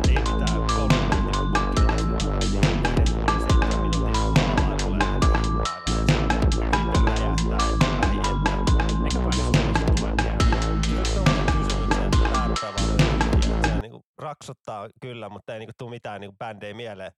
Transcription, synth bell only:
X:1
M:4/4
L:1/8
Q:"Swing 16ths" 1/4=139
K:Am
V:1 name="Synth bell"
z c'2 d' c'2 c' d' | e'3 z4 d' | c'3 b3 z c' | d'2 e'4 z b |
c'3 d' c'2 b2 | c'6 z2 | e'4 d'3 z | c' d' e'4 z2 |]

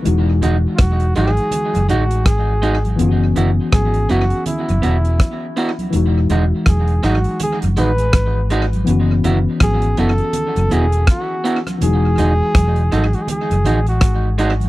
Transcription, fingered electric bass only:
X:1
M:4/4
L:1/16
Q:"Swing 16ths" 1/4=82
K:E
V:1 name="Fingered electric bass" clef=bass
E,,,2 E,,, z E,,,2 G,,, z2 F,,, A,,,2 G,,,4 | F,,,2 F,,, z G,,,2 F,,, z2 F,,, E,,,2 z4 | E,,,2 E,,, z E,,,2 G,,, z2 F,,, A,,,2 G,,,4 | F,,,2 F,,, z G,,,2 F,,, z2 F,,, E,,,2 z4 |
E,,,2 E,,, z E,,,2 G,,, z2 F,,, A,,,2 G,,,4 |]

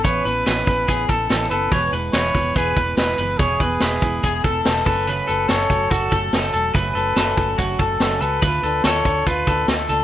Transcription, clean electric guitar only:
X:1
M:4/4
L:1/8
Q:1/4=143
K:F#m
V:1 name="Clean electric guitar"
c B B2 G A2 A | c B B2 G B2 B | c B B2 G A2 A | B A A2 F A2 A |
B A A2 F A2 A | B A A2 =F A2 A |]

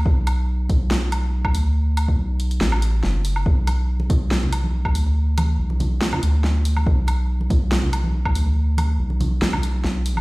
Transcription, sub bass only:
X:1
M:4/4
L:1/8
Q:1/4=141
K:Bm
V:1 name="Sub bass" clef=bass
B,,,4 B,,,3 D,,- | D,,2 B,,,2 A,,,2 F,,,2 | B,,,4 B,,,3 D,,- | D,,2 B,,,2 z D,,3 |
B,,,4 B,,,3 D,,- | D,,2 B,,,2 B,,,2 B,,,2 |]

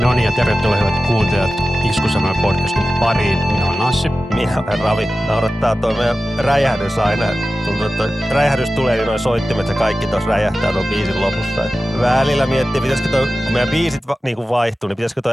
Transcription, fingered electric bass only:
X:1
M:6/8
L:1/8
Q:3/8=51
K:Am
V:1 name="Fingered electric bass" clef=bass
F,,, F,,, F,,, F,,, F,,, D,, | F,,, F,,, F,,,2 F,,, B,,, | A,,,6 | A,,,6 |
A,,,6 | A,,,6 |]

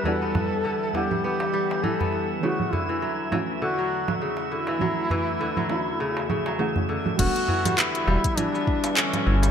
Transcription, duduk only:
X:1
M:4/4
L:1/16
Q:"Swing 16ths" 1/4=101
K:Edor
V:1 name="Duduk"
A6 G2 G4 A3 z | F2 E4 z2 F4 z2 E2- | E12 z4 | F4 E4 D4 C4 |]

